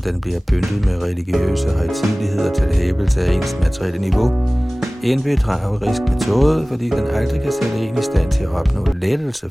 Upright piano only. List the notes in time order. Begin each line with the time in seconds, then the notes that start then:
1.33 C#3 C#4 E4 G#4
1.88 C#3 C#4 E4 G#4
2.38 C#3 C#4 E4 G#4
3.28 C#3 C#4 E4 G#4
4.13 B2 B3 D4 F#4
5.86 B2 B3 D4 F#4
6.91 C#3 C#4 E4 G#4
7.46 C#3 C#4 E4 G#4
7.96 C#3 C#4 E4 G#4
8.86 C#3 C#4 E4 G#4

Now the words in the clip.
den bliver pyntet med religiøse højtidligheder til hævelse af ens materielle niveau, en bedragerisk metode, fordi den aldrig kan sætte en i stand til at opnå lettelse